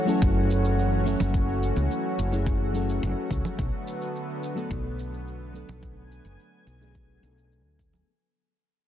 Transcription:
0.00 3.54 E3 medium
0.00 8.03 F#3 medium
0.00 8.03 A3 medium
0.00 3.55 C#4 medium
0.00 5.79 F#4 medium
0.05 1.01 F#3 medium
0.05 1.02 A3 medium
0.05 1.02 C#4 medium
0.05 1.03 E4 medium
0.05 1.03 A4 loud
0.05 shaker soft
0.22 1.14 F#1 medium
0.22 kick loud
0.22 shaker soft
0.51 shaker medium
0.65 shaker soft
0.79 shaker soft
1.04 2.28 F#3 medium
1.04 2.28 A3 medium
1.04 2.29 C#4 medium
1.04 2.29 E4 medium
1.04 2.30 A4 medium
1.04 shaker medium
1.20 1.71 F#1 medium
1.20 low conga medium
1.20 shaker soft
1.34 kick loud
1.34 shaker soft
1.63 shaker medium
1.76 1.87 C#2 medium
1.76 high conga medium
1.76 shaker soft
1.91 shaker soft
2.19 3.02 F#1 medium
2.19 shaker medium
2.31 2.41 F#3 medium
2.31 2.41 A3 medium
2.31 2.42 C#4 medium
2.31 2.42 E4 medium
2.31 2.42 G#4 medium
2.31 shaker soft
2.46 kick loud
2.46 shaker soft
2.72 3.56 F#3 medium
2.72 3.56 A3 medium
2.72 3.57 C#4 medium
2.72 3.57 E4 medium
2.72 3.58 A4 medium
2.72 shaker medium
2.89 shaker soft
3.03 3.13 F#1 medium
3.03 shaker soft
3.31 3.41 C#2 medium
3.31 kick loud
3.31 shaker medium
3.45 low conga medium
3.45 shaker soft
3.59 3.69 B1 medium
3.59 8.04 D3 medium
3.59 8.03 B3 medium
3.59 kick loud
3.59 shaker soft
3.87 shaker medium
4.02 shaker soft
4.16 shaker soft
4.43 shaker medium
4.55 5.50 F#3 medium
4.55 5.51 A3 medium
4.55 5.51 B3 medium
4.55 5.52 D4 medium
4.55 5.52 A4 loud
4.55 shaker soft
4.71 5.63 B1 medium
4.71 kick loud
4.71 shaker soft
4.99 shaker medium
5.14 shaker soft
5.27 shaker soft
5.53 6.76 F#3 medium
5.53 6.77 A3 medium
5.53 6.77 B3 medium
5.53 6.78 D4 medium
5.53 6.78 A4 medium
5.53 shaker medium
5.69 6.19 B1 medium
5.69 low conga medium
5.69 shaker soft
5.83 8.05 G#5 medium
5.83 kick loud
5.83 shaker soft
6.12 shaker medium
6.25 6.35 F#1 medium
6.25 high conga medium
6.25 shaker soft
6.40 shaker soft
6.67 7.22 B1 medium
6.67 shaker medium
6.80 6.90 F#3 medium
6.80 6.90 A3 medium
6.80 6.90 B3 medium
6.80 6.90 D4 medium
6.80 6.91 G#4 medium
6.80 shaker soft
6.95 kick loud
6.95 shaker soft
7.20 7.65 B1 medium
7.20 8.04 F#3 medium
7.20 8.05 A3 medium
7.20 8.05 B3 medium
7.20 8.06 D4 medium
7.20 shaker medium
7.24 8.06 A4 medium
7.38 shaker soft
7.52 shaker soft
7.65 8.01 D2 medium
7.79 kick medium
7.79 shaker medium
7.93 low conga medium
7.93 shaker soft

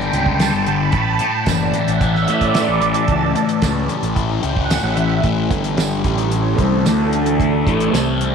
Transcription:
0.00 0.12 G2 medium
0.00 0.65 D3 medium
0.00 0.39 G3 medium
0.00 0.13 B3 medium
0.00 0.94 D4 medium
0.00 snare soft
0.13 0.49 C#2 medium
0.13 0.94 B3 medium
0.13 closed hi-hat medium
0.26 kick medium
0.40 0.93 G3 medium
0.40 snare loud
0.40 closed hi-hat medium
0.40 tambourine loud
0.53 0.89 G1 medium
0.66 0.93 D3 medium
0.66 closed hi-hat medium
0.92 1.17 A1 medium
0.92 3.10 A2 medium
0.92 kick loud
0.92 closed hi-hat medium
1.19 2.55 A3 medium
1.19 closed hi-hat medium
1.46 1.71 F#1 loud
1.46 2.80 E3 medium
1.46 kick medium
1.46 snare loud
1.46 closed hi-hat medium
1.46 tambourine medium
1.73 2.28 C#4 medium
1.73 closed hi-hat medium
1.88 2.24 A1 loud
1.88 closed hi-hat medium
2.01 3.36 E4 medium
2.01 kick loud
2.01 closed hi-hat medium
2.15 snare soft
2.28 2.65 A2 medium
2.28 3.63 C#4 medium
2.28 closed hi-hat medium
2.41 kick medium
2.41 closed hi-hat medium
2.54 3.34 A3 medium
2.54 snare loud
2.54 closed hi-hat medium
2.54 tambourine medium
2.69 2.93 A1 medium
2.81 3.61 E3 medium
2.81 3.59 A5 medium
2.81 closed hi-hat medium
2.94 closed hi-hat medium
3.08 3.33 C#2 medium
3.08 4.44 A2 medium
3.08 kick loud
3.08 closed hi-hat medium
3.35 4.69 A3 medium
3.35 closed hi-hat medium
3.49 closed hi-hat medium
3.62 3.87 C#2 medium
3.62 4.95 E3 medium
3.62 kick medium
3.62 snare loud
3.62 closed hi-hat medium
3.62 tambourine medium
3.88 4.41 C#4 medium
3.88 closed hi-hat medium
4.03 4.40 A1 medium
4.03 closed hi-hat medium
4.16 5.24 E4 medium
4.16 kick loud
4.16 closed hi-hat medium
4.43 4.80 C#2 medium
4.43 5.24 C#4 medium
4.43 closed hi-hat medium
4.57 kick medium
4.70 5.24 A3 medium
4.70 snare loud
4.70 closed hi-hat medium
4.70 tambourine loud
4.83 5.20 A1 medium
4.96 5.23 E3 medium
4.96 closed hi-hat medium
5.23 5.49 A1 medium
5.23 5.50 A2 medium
5.23 5.51 E3 loud
5.23 5.51 A3 loud
5.23 kick loud
5.23 closed hi-hat medium
5.50 6.02 G1 medium
5.50 6.04 G2 medium
5.50 6.04 D3 loud
5.50 6.05 G3 loud
5.50 kick loud
5.50 closed hi-hat medium
5.64 closed hi-hat medium
5.77 snare loud
5.77 closed hi-hat medium
5.77 tambourine loud
6.04 6.55 A1 medium
6.04 6.58 A2 medium
6.04 6.85 E3 medium
6.04 6.58 E3 medium
6.04 7.66 A3 medium
6.04 6.59 A3 medium
6.04 6.85 C#4 medium
6.04 7.92 A4 medium
6.04 6.85 C#5 medium
6.04 kick loud
6.04 closed hi-hat medium
6.18 closed hi-hat medium
6.31 closed hi-hat medium
6.58 6.84 C2 medium
6.58 6.85 C3 medium
6.58 6.86 G3 medium
6.58 6.86 C4 medium
6.58 kick medium
6.58 closed hi-hat medium
6.85 7.63 D2 medium
6.85 7.67 D3 medium
6.85 7.67 A3 medium
6.85 7.67 D4 medium
6.85 7.67 D4 loud
6.85 snare loud
6.85 closed hi-hat medium
6.85 tambourine loud
7.13 closed hi-hat medium
7.26 closed hi-hat medium
7.40 kick loud
7.40 closed hi-hat medium
7.67 7.92 A1 loud
7.67 7.92 A2 loud
7.67 7.93 E3 loud
7.67 7.93 A3 loud
7.67 kick loud
7.67 closed hi-hat medium
7.80 closed hi-hat medium
7.93 8.34 C2 medium
7.93 8.34 C3 medium
7.93 8.34 G3 loud
7.93 8.34 C4 loud
7.93 snare loud
7.93 closed hi-hat medium
7.93 tambourine loud
8.21 closed hi-hat medium

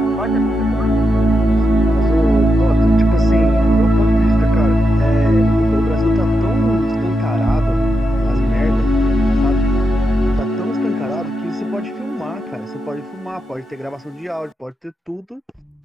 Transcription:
0.00 7.43 A1 medium
0.00 7.48 A2 medium
0.00 7.45 A3 medium
0.00 7.47 C#4 medium
0.00 1.77 F#4 medium
0.00 7.47 E5 medium
0.17 7.48 E4 medium
7.46 10.39 F#1 medium
7.46 12.18 A3 medium
7.61 12.18 C#4 medium
7.77 12.19 F#4 medium

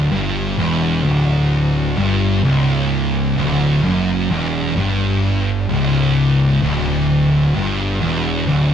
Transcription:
0.00 0.10 D2 loud
0.11 0.55 G1 medium
0.11 0.57 G2 loud
0.57 1.02 E1 medium
0.57 1.03 E2 loud
1.03 1.94 D1 medium
1.03 1.96 D2 loud
1.97 2.41 G1 medium
1.97 2.42 G2 loud
2.43 3.33 C#1 loud
2.43 3.35 C#2 loud
3.36 3.81 D1 medium
3.36 3.82 D2 loud
3.83 4.27 F#1 medium
3.83 4.28 F#2 loud
4.30 4.73 E1 medium
4.30 4.75 E2 loud
4.76 5.65 G1 medium
4.76 5.68 G2 loud
5.69 6.58 C#1 medium
5.69 6.61 C#2 loud
6.63 7.52 D1 medium
6.63 7.54 D2 loud
7.55 7.99 G1 medium
7.55 8.00 G2 loud
8.01 8.46 E1 medium
8.01 8.47 E2 loud
8.47 8.74 D1 medium
8.47 8.74 D2 loud

